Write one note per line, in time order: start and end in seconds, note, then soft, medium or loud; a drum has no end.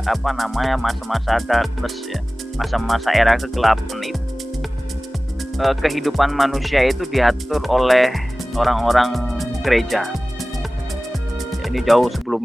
0.03 shaker soft
0.14 0.23 C2 medium
0.14 0.27 C4 medium
0.14 kick loud
0.14 shaker medium
0.28 shaker soft
0.40 shaker medium
0.53 0.83 G1 medium
0.53 shaker soft
0.64 kick loud
0.64 cross-stick loud
0.64 shaker medium
0.78 kick medium
0.78 shaker soft
0.89 0.98 C2 medium
0.89 shaker medium
1.03 shaker soft
1.14 kick loud
1.14 shaker soft
1.28 1.43 C2 medium
1.28 1.38 D#4 medium
1.28 shaker soft
1.39 1.52 C4 loud
1.39 shaker medium
1.53 1.60 C2 medium
1.53 shaker soft
1.64 1.77 A#3 medium
1.64 kick loud
1.64 cross-stick medium
1.64 shaker soft
1.78 1.85 C2 medium
1.78 1.84 F4 medium
1.78 cross-stick medium
1.78 shaker soft
1.89 2.02 G4 medium
1.89 shaker medium
2.03 2.09 D#4 medium
2.03 shaker soft
2.14 2.23 C2 loud
2.14 kick loud
2.14 shaker soft
2.28 shaker soft
2.39 2.52 C4 medium
2.39 shaker medium
2.53 2.83 G1 medium
2.53 shaker soft
2.64 kick loud
2.64 cross-stick loud
2.64 shaker soft
2.78 2.88 G4 medium
2.78 kick medium
2.78 shaker soft
2.89 2.98 C2 medium
2.89 3.02 G4 loud
2.89 shaker medium
3.03 3.09 D#4 medium
3.03 shaker soft
3.14 3.22 C4 loud
3.14 kick loud
3.14 shaker soft
3.28 3.43 C2 medium
3.28 shaker soft
3.40 shaker medium
3.53 3.60 C2 medium
3.53 3.63 D#4 medium
3.53 shaker soft
3.64 3.77 F4 loud
3.64 kick loud
3.64 cross-stick loud
3.64 shaker soft
3.78 3.85 C2 medium
3.78 3.84 C4 medium
3.78 cross-stick medium
3.78 shaker soft
3.89 4.02 C5 medium
3.89 shaker medium
4.03 4.09 D#4 medium
4.03 shaker soft
4.14 4.23 C2 medium
4.14 4.27 C4 medium
4.14 kick loud
4.14 shaker soft
4.29 shaker soft
4.40 shaker medium
4.53 4.83 G1 medium
4.53 shaker soft
4.64 kick loud
4.64 cross-stick loud
4.64 shaker soft
4.78 kick medium
4.78 shaker soft
4.90 4.98 C2 medium
4.90 shaker medium
5.03 shaker soft
5.14 kick loud
5.14 shaker soft
5.28 5.43 C2 medium
5.28 5.38 D#4 medium
5.28 shaker soft
5.39 5.52 C4 loud
5.39 shaker medium
5.53 5.60 C2 medium
5.53 shaker soft
5.64 kick loud
5.64 cross-stick loud
5.64 shaker soft
5.78 5.85 C2 medium
5.78 5.84 F4 loud
5.78 cross-stick medium
5.78 shaker soft
5.89 6.01 G4 loud
5.89 shaker medium
6.03 6.09 D#4 medium
6.03 shaker soft
6.14 6.23 C2 loud
6.14 kick loud
6.14 shaker soft
6.29 shaker soft
6.39 6.52 C4 medium
6.39 shaker medium
6.53 6.82 G1 medium
6.53 shaker soft
6.64 kick loud
6.64 cross-stick loud
6.64 shaker soft
6.78 6.88 G4 medium
6.78 kick medium
6.78 shaker soft
6.89 6.98 C2 medium
6.89 7.02 G4 loud
6.89 shaker medium
7.03 7.09 D#4 medium
7.03 shaker soft
7.14 7.22 C4 loud
7.14 kick loud
7.14 shaker soft
7.28 7.42 C2 medium
7.28 shaker soft
7.40 shaker medium
7.53 7.60 C2 medium
7.53 7.59 G4 medium
7.53 shaker soft
7.64 7.72 F4 loud
7.64 kick loud
7.64 cross-stick loud
7.64 shaker soft
7.78 7.85 G1 medium
7.78 7.88 G4 medium
7.78 cross-stick medium
7.78 shaker soft
7.89 7.97 G3 medium
7.89 cross-stick medium
7.89 shaker medium
8.03 8.14 A#3 medium
8.03 cross-stick medium
8.03 shaker soft
8.14 8.23 C2 loud
8.14 12.21 C3 medium
8.14 12.21 G3 medium
8.14 8.27 C4 medium
8.14 12.13 D#5 medium
8.14 kick loud
8.14 mid tom medium
8.14 shaker soft
8.29 shaker soft
8.39 high conga medium
8.39 low conga loud
8.39 shaker medium
8.53 8.83 G1 medium
8.53 high conga medium
8.53 shaker soft
8.64 kick loud
8.64 cross-stick loud
8.64 shaker soft
8.78 kick medium
8.78 shaker soft
8.89 8.98 C2 medium
8.89 9.51 D#5 medium
8.89 shaker medium
9.04 shaker soft
9.14 kick loud
9.14 mid tom medium
9.14 high conga medium
9.14 low conga medium
9.14 shaker medium
9.28 9.43 C2 medium
9.28 9.38 D#4 medium
9.28 shaker soft
9.39 9.52 C4 medium
9.39 mid tom medium
9.39 high conga medium
9.39 low conga medium
9.39 shaker medium
9.53 9.60 C2 medium
9.53 10.00 F5 medium
9.53 9.57 G5 medium
9.53 shaker soft
9.65 kick loud
9.65 cross-stick loud
9.65 shaker medium
9.78 9.85 C2 medium
9.78 9.84 F4 medium
9.78 cross-stick medium
9.78 shaker soft
9.89 10.02 G4 medium
9.89 shaker medium
10.03 10.09 D#4 medium
10.03 10.24 G5 medium
10.03 shaker soft
10.15 10.23 C2 loud
10.15 kick loud
10.15 mid tom medium
10.15 shaker medium
10.29 shaker soft
10.39 10.52 C4 medium
10.39 high conga medium
10.39 low conga medium
10.39 shaker medium
10.53 10.82 G1 medium
10.53 10.87 F5 medium
10.53 10.58 G5 medium
10.53 high conga medium
10.53 shaker soft
10.64 kick loud
10.64 cross-stick loud
10.64 shaker medium
10.78 10.88 G4 loud
10.78 kick medium
10.78 shaker soft
10.89 10.98 C2 medium
10.89 11.02 G4 loud
10.89 11.12 D#5 medium
10.89 shaker medium
11.03 11.09 D#4 medium
11.03 shaker soft
11.14 11.22 C4 loud
11.14 11.85 A#4 medium
11.14 kick loud
11.14 shaker medium
11.28 11.43 C2 medium
11.28 shaker soft
11.39 high conga medium
11.39 shaker medium
11.52 11.60 C2 medium
11.52 11.63 D#4 medium
11.52 low conga loud
11.52 shaker soft
11.64 11.77 F4 loud
11.64 kick loud
11.64 cross-stick loud
11.64 mid tom medium
11.64 shaker medium
11.77 11.85 C2 medium
11.77 11.84 C4 medium
11.77 cross-stick medium
11.77 high conga loud
11.77 shaker soft
11.89 12.02 C5 loud
11.89 mid tom medium
11.89 shaker medium
12.03 12.09 D#4 medium
12.03 low conga medium
12.03 shaker soft
12.14 12.21 C2 loud
12.14 12.21 C4 medium
12.14 12.21 F4 medium
12.14 kick loud
12.14 mid tom medium
12.14 shaker medium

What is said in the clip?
apa namanya masa-masa darkness ya masa-masa era kegelapan itu. Eh, kehidupan manusia itu diatur oleh orang-orang gereja. Ya. Ya, ini jauh sebelum